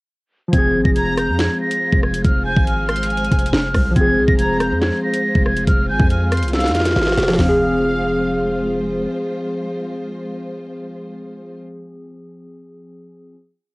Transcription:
0.48 synth keys F3
0.53 808-style bass F1, string section G#3 F4 C5, synth keys C4, flute G#6, kick, closed hi-hat
0.58 synth keys G#4
0.74 808-style bass G#1
0.85 808-style bass F1, flute A#6, kick
0.96 violin section A#5, flute G#6, closed hi-hat
1.17 flute G6, cross-stick, closed hi-hat
1.28 808-style bass F2
1.39 flute G#6, snare, closed hi-hat
1.61 flute A#6
1.71 closed hi-hat
1.92 808-style bass F1, kick
2.03 flute G#6, cross-stick
2.14 closed hi-hat
2.24 808-style bass F1, flute F6, kick, closed hi-hat
2.46 violin section G#5, flute G6
2.57 808-style bass G#1, kick
2.67 flute F6, closed hi-hat
2.89 violin section C6, cross-stick, closed hi-hat
2.96 closed hi-hat
3.03 closed hi-hat
3.10 violin section G#5, closed hi-hat
3.17 closed hi-hat
3.24 closed hi-hat
3.32 808-style bass F1, kick, closed hi-hat
3.39 closed hi-hat
3.46 closed hi-hat
3.53 808-style bass F1, flute F6, snare
3.74 808-style bass C2, kick, cross-stick, open hi-hat
3.91 synth keys F3
3.96 808-style bass F1, synth keys C4, string section F4, flute G#6, kick, closed hi-hat
4.01 synth keys G#4
4.17 808-style bass C2
4.28 808-style bass F1, flute A#6, kick
4.39 violin section A#5, flute G#6, closed hi-hat
4.60 flute G6, cross-stick, closed hi-hat
4.71 808-style bass F2
4.82 flute G#6, snare, closed hi-hat
5.03 flute A#6
5.14 closed hi-hat
5.35 808-style bass F1, kick
5.46 flute G#6, cross-stick
5.57 closed hi-hat
5.67 808-style bass F1, flute F6, kick, closed hi-hat
5.89 808-style bass G#1, violin section G#5, flute G6
5.99 808-style bass F2, kick
6.10 flute F6, closed hi-hat
6.32 violin section C6, cross-stick, closed hi-hat
6.37 closed hi-hat
6.42 808-style bass C2, closed hi-hat
6.48 closed hi-hat
6.53 violin section F5, flute E6, snare, closed hi-hat
6.58 snare, closed hi-hat
6.64 snare, closed hi-hat
6.69 808-style bass F2, snare
6.74 flute F6, snare, closed hi-hat
6.80 snare
6.85 snare, closed hi-hat
6.91 snare
6.96 808-style bass G#1, snare
7.01 snare
7.07 snare
7.12 snare
7.17 808-style bass F1, snare, closed hi-hat
7.23 snare
7.28 synth keys F3, snare
7.33 snare
7.39 808-style bass F1, string section G#3 F4 C5, synth keys C4, violin section F5, flute F6, snare, floor tom, open hi-hat
7.49 synth keys G#4

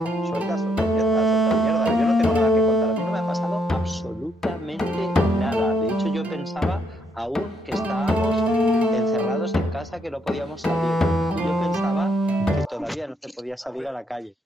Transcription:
0.06 bass clarinet F3, oud F4
0.35 oud A4
0.41 bass clarinet G3, oud G4
0.77 bass clarinet A3, oud A4, frame drum
1.51 frame drum
1.86 oud A#4, frame drum
1.90 bass clarinet A#3
2.23 bass clarinet A3, oud A4, frame drum
2.31 bass clarinet A#3
2.35 oud A4
2.40 bass clarinet A3
2.96 bass clarinet F3, oud F4
3.70 frame drum
4.43 frame drum
4.73 bass clarinet G3
4.79 bass clarinet F3, oud F4, frame drum
4.86 oud G4
4.93 oud F4
5.16 bass clarinet G3, oud G4, frame drum
5.46 bass clarinet A#3
5.52 bass clarinet A3, oud A4
5.89 bass clarinet G3, oud G4
6.19 bass clarinet G3
6.25 bass clarinet F3, oud F4
6.62 frame drum
7.35 frame drum
7.72 bass clarinet G3, oud G4, frame drum
7.79 bass clarinet A3
7.85 bass clarinet G3, oud G4
8.08 bass clarinet A3, oud A4, frame drum
8.16 oud A4
8.24 oud A4
8.31 oud A4
8.38 oud A4
8.46 bass clarinet A#3, oud A4
8.54 oud A4
8.60 oud A4
8.68 oud A4
8.73 oud G4
8.81 bass clarinet A3, oud A4
9.18 bass clarinet G3, oud G4
9.54 frame drum
10.27 frame drum
10.64 bass clarinet E3, oud E4, frame drum
11.01 frame drum
11.31 bass clarinet G3, oud G4
11.37 bass clarinet F3, oud F4
11.74 bass clarinet G3, oud G4
12.28 oud E4
12.47 bass clarinet D3, oud D4, frame drum

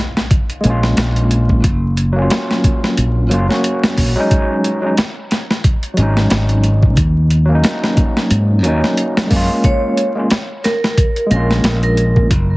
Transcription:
Already playing: impact
0.17 snare
0.31 kick, closed hi-hat
0.50 closed hi-hat
0.60 tine electric piano G#3 A#3, closed hi-hat
0.65 fingered electric bass A#1, tine electric piano C#4
0.70 tine electric piano F4
0.83 snare
0.97 fingered electric bass A#1, snare, closed hi-hat
1.16 closed hi-hat
1.31 closed hi-hat
1.49 kick
1.64 fingered electric bass F#1, kick, closed hi-hat
1.97 closed hi-hat
2.12 tine electric piano F#3 A#3
2.19 tine electric piano C#4 F4
2.30 snare, closed hi-hat
2.51 snare
2.64 kick, closed hi-hat
2.84 snare
2.97 fingered electric bass A#1, closed hi-hat
3.29 fingered electric bass F#1, tine electric piano F#3 A#3 C#4, closed hi-hat
3.34 tine electric piano F4
3.49 tine electric piano F#3 A#3 C#4, snare
3.54 tine electric piano F#4
3.64 closed hi-hat
3.83 snare
3.97 fingered electric bass A#1, kick, open hi-hat
4.16 tine electric piano F#3 G#3 C#4
4.20 tine electric piano D#4
4.31 kick, closed hi-hat
4.64 closed hi-hat
4.82 tine electric piano F#3 G#3 C#4
4.86 tine electric piano D#4
4.97 snare, closed hi-hat
5.31 snare, closed hi-hat
5.51 snare
5.64 kick, closed hi-hat
5.83 closed hi-hat
5.94 tine electric piano F#3 G#3, closed hi-hat
5.98 fingered electric bass G#1, tine electric piano C#4
6.03 tine electric piano D#4
6.17 snare
6.30 fingered electric bass G#1, snare, closed hi-hat
6.49 closed hi-hat
6.64 closed hi-hat
6.83 kick
6.97 fingered electric bass D#2, kick, closed hi-hat
7.30 closed hi-hat
7.46 tine electric piano F#3 A#3
7.52 tine electric piano C#4 D#4
7.64 snare, closed hi-hat
7.84 snare
7.97 kick, closed hi-hat
8.17 snare
8.31 fingered electric bass G#2, closed hi-hat
8.63 fingered electric bass D#2, tine electric piano F#3 A#3 C#4, closed hi-hat
8.67 tine electric piano D#4
8.84 snare
8.97 closed hi-hat
9.17 snare
9.27 fingered electric bass F#2, tine electric piano G#3 A#3, kick, open hi-hat
9.33 tine electric piano C#4 F4
9.64 vibraphone C#5, kick, closed hi-hat
9.97 closed hi-hat
10.15 tine electric piano G#3 A#3 C#4
10.19 tine electric piano F4
10.30 snare, closed hi-hat
10.64 vibraphone A#4, snare, closed hi-hat
10.84 snare
10.97 kick, closed hi-hat
11.16 closed hi-hat
11.27 tine electric piano G#3 A#3, closed hi-hat
11.31 fingered electric bass A#1, tine electric piano C#4, vibraphone A#4
11.36 tine electric piano F4
11.51 snare
11.64 fingered electric bass A#1, snare, closed hi-hat
11.83 vibraphone A#4, closed hi-hat
11.97 closed hi-hat
12.16 kick
12.31 fingered electric bass F#1, kick, closed hi-hat

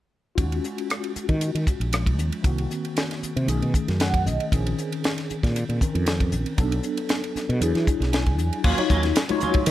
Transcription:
0.35 fretless electric bass D#2, tine electric piano G#3 C#4 F4 F#4, kick, hi-hat pedal, ride
0.52 ride
0.64 hi-hat pedal
0.78 ride
0.90 cross-stick, hi-hat pedal, ride
1.04 ride
1.16 muted fretless electric bass stroke, hi-hat pedal
1.29 fretless electric bass D#3, kick, ride
1.41 hi-hat pedal, ride
1.55 fretless electric bass D#3, ride
1.67 kick, hi-hat pedal
1.80 fretless electric bass A#1, ride
1.93 tine electric piano F3 G#3 C#4 F4, cross-stick, hi-hat pedal, ride
2.06 kick, ride
2.18 fretless electric bass D#2, hi-hat pedal
2.32 ride
2.43 fretless electric bass C2, tine electric piano D#3 A#3 C4 F#4, kick, hi-hat pedal, ride
2.58 ride
2.71 hi-hat pedal
2.85 ride
2.97 snare, hi-hat pedal, ride
3.11 snare, ride
3.23 muted fretless electric bass stroke, hi-hat pedal
3.36 fretless electric bass C3, ride
3.46 fretless electric bass B1, tine electric piano D#3 A3 C#4 G#4, hi-hat pedal, ride
3.62 fretless electric bass B2, ride
3.74 kick, hi-hat pedal
3.88 fretless electric bass F#2, snare, ride
4.00 tine electric piano F#5, snare, hi-hat pedal, ride
4.14 kick, ride
4.26 fretless electric bass B1, tine electric piano D#5, hi-hat pedal
4.40 ride
4.51 fretless electric bass A#1, tine electric piano D#3 C4 C#4 G#4, kick, hi-hat pedal, ride
4.67 ride
4.79 hi-hat pedal
4.92 ride
5.04 snare, hi-hat pedal, ride
5.18 snare, ride
5.30 muted fretless electric bass stroke, hi-hat pedal
5.43 fretless electric bass A#2, kick, snare, ride
5.56 hi-hat pedal, ride
5.69 fretless electric bass A#2, ride
5.81 tine electric piano D#3 C4 C#4 A#4, kick, hi-hat pedal
5.95 fretless electric bass F2, ride
6.06 snare, hi-hat pedal, ride
6.20 kick, ride
6.32 fretless electric bass A#1, hi-hat pedal
6.46 ride
6.57 fretless electric bass B1, tine electric piano F#3 B3 D4 A4, kick, hi-hat pedal, ride
6.72 ride
6.83 hi-hat pedal
6.97 ride
7.09 snare, hi-hat pedal, ride
7.24 ride
7.35 muted fretless electric bass stroke, snare, hi-hat pedal
7.49 fretless electric bass B2, ride
7.60 fretless electric bass E2, tine electric piano F#3 D4 E4 G#4, hi-hat pedal, ride
7.75 fretless electric bass E3, snare, ride
7.87 kick, hi-hat pedal
8.00 fretless electric bass B1, snare, ride
8.13 tine electric piano G#5, snare, hi-hat pedal, ride
8.26 kick, ride
8.38 fretless electric bass E2, hi-hat pedal
8.53 ride
8.64 fretless electric bass D#2, clean electric guitar F#3 A#3 C#4 F4, kick, crash
8.77 tine electric piano F#3 D#4 F4 C#5, muted clean electric guitar stroke, ride
8.90 fretless electric bass D#2, clean electric guitar F#3 A#3 C#4 F4, kick, hi-hat pedal
9.03 muted clean electric guitar stroke, snare, ride
9.16 snare, hi-hat pedal, ride
9.29 tine electric piano F#3 D#4 F4 C#5, muted clean electric guitar stroke, ride, high conga
9.40 clean electric guitar F#3 A#3 C#4 F4, hi-hat pedal, low conga
9.54 muted clean electric guitar stroke, kick, ride, high conga
9.66 fretless electric bass D#3, muted clean electric guitar stroke, hi-hat pedal, ride

